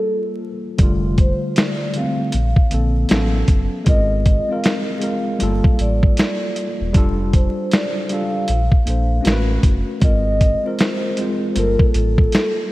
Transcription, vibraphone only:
0.00 0.24 A4 medium
1.20 1.57 C5 medium
1.59 1.92 D5 medium
1.97 3.31 F5 medium
3.89 4.46 D#5 medium
4.51 5.76 F5 medium
5.81 6.91 D5 medium
7.35 7.69 C5 medium
7.73 8.07 D5 medium
8.12 9.46 F5 medium
10.04 10.62 D#5 loud
10.66 11.56 C5 medium
11.58 11.78 A#4 medium
11.82 11.94 A4 medium
11.96 12.54 A4 medium

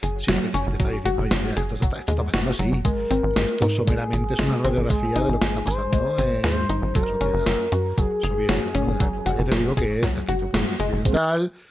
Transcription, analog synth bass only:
0.03 0.24 F#1 medium
0.29 0.39 F#1 medium
0.54 0.65 F#1 medium
0.67 0.78 F#1 medium
0.80 1.01 F#1 medium
1.06 1.16 F#1 medium
1.18 1.29 F#1 medium
1.31 1.52 F#1 loud
1.57 1.78 F#1 medium
1.82 1.93 F#1 medium
2.08 2.29 D#2 medium
2.34 2.55 F#1 medium
2.59 2.70 F#1 loud
2.72 2.83 F#1 medium
2.85 3.06 G#1 loud
3.11 3.21 G#1 loud
3.23 3.34 G#1 loud
3.36 3.47 G#1 loud
3.62 3.83 G#2 medium
3.87 3.98 G#1 loud
4.13 4.34 G#1 medium
4.39 4.49 G#1 medium
4.65 4.75 G#1 medium
4.77 4.88 G#1 medium
4.90 5.11 G#1 medium
5.16 5.26 G#1 medium
5.29 5.39 G#1 medium
5.42 5.63 G#1 loud
5.67 5.88 G#1 medium
5.93 6.03 G#1 loud
6.18 6.39 G#1 medium
6.44 6.65 D#2 loud
6.70 6.80 G#1 loud
6.82 6.93 G#1 medium
6.95 7.16 F#1 loud
7.21 7.31 F#1 loud
7.34 7.44 F#1 loud
7.46 7.57 F#1 loud
7.72 7.93 F#2 medium
7.98 8.08 F#1 loud
8.23 8.45 F#1 medium
8.49 8.60 F#1 medium
8.75 8.85 F#1 medium
8.87 8.98 F#1 medium
9.00 9.21 F#1 medium
9.26 9.37 F#1 medium
9.39 9.49 F#1 loud
9.52 9.73 F#1 loud
9.77 9.98 F#1 medium
10.03 10.24 C#2 medium
10.28 10.50 F#1 medium
10.54 10.65 F#1 medium
10.80 10.90 F#1 medium
10.93 11.03 F#1 medium
11.05 11.17 G#1 loud

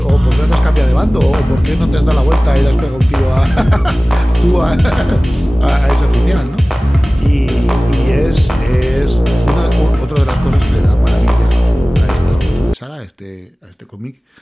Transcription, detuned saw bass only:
0.10 0.44 A#1 loud
0.45 0.98 A#1 medium
0.99 1.88 F1 medium
1.88 2.23 A#1 loud
2.25 2.77 A#1 medium
3.14 3.67 F1 medium
3.68 4.02 A#1 loud
4.04 4.56 A#1 medium
4.58 5.46 F1 medium
5.46 5.81 A#1 loud
5.82 6.35 A#1 medium
6.81 7.02 C#2 medium
7.03 7.24 F1 loud
7.26 7.60 A#1 loud
7.63 8.15 A#1 medium
8.15 9.04 F1 medium
9.05 9.39 A#1 loud
9.41 9.93 A#1 medium
10.31 10.83 F1 medium
10.84 11.18 A#1 loud
11.20 11.73 A#1 medium
11.73 12.62 F1 medium
12.63 12.73 A#1 loud

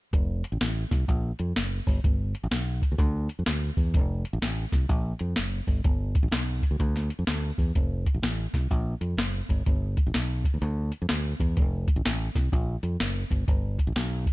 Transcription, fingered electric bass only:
0.13 0.42 F1 loud
0.52 0.58 A1 medium
0.61 0.83 A1 medium
0.91 1.04 C2 medium
1.08 1.31 A#1 loud
1.39 1.52 F2 medium
1.56 1.79 F#1 medium
1.87 1.99 G1 medium
2.05 2.33 G1 medium
2.44 2.49 A1 loud
2.51 2.80 B1 medium
2.92 2.97 D2 medium
2.98 3.27 D2 loud
3.39 3.45 F2 medium
3.47 3.69 D2 medium
3.77 3.96 E2 medium
3.94 4.23 F1 loud
4.33 4.39 A1 medium
4.42 4.64 A1 medium
4.73 4.85 C2 medium
4.89 5.12 A#1 loud
5.21 5.33 F2 medium
5.37 5.60 F#1 medium
5.67 5.80 G1 medium
5.84 6.13 G1 loud
6.23 6.29 A1 medium
6.31 6.60 B1 medium
6.71 6.77 D2 medium
6.80 7.09 D2 loud
7.19 7.25 F2 medium
7.28 7.50 D2 medium
7.58 7.71 E2 medium
7.75 8.04 F1 loud
8.14 8.21 A1 medium
8.22 8.45 A1 medium
8.54 8.66 C2 medium
8.71 8.93 A#1 loud
9.01 9.14 F2 medium
9.17 9.40 F#1 medium
9.49 9.62 G1 loud
9.67 9.95 G1 loud
10.07 10.12 A1 medium
10.15 10.43 B1 medium
10.54 10.60 D2 medium
10.62 10.90 D2 loud
11.02 11.08 F2 medium
11.10 11.32 D2 medium
11.40 11.58 E2 medium
11.57 11.86 F1 medium
11.96 12.02 A1 medium
12.05 12.27 A1 medium
12.35 12.48 C2 medium
12.53 12.75 A#1 loud
12.83 12.95 F2 medium
13.01 13.23 F#1 medium
13.31 13.43 G1 medium
13.48 13.77 G1 medium
13.87 13.93 A1 medium
13.96 14.24 B1 medium

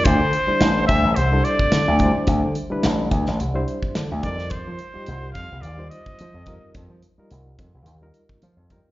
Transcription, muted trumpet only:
0.04 0.86 C5 medium
0.87 1.17 E5 medium
1.16 1.46 C5 medium
1.44 2.28 D5 medium
4.23 4.52 D5 medium
4.51 5.32 C5 medium
5.33 5.63 F5 loud
5.61 5.89 D5 medium
5.90 6.70 D#5 medium

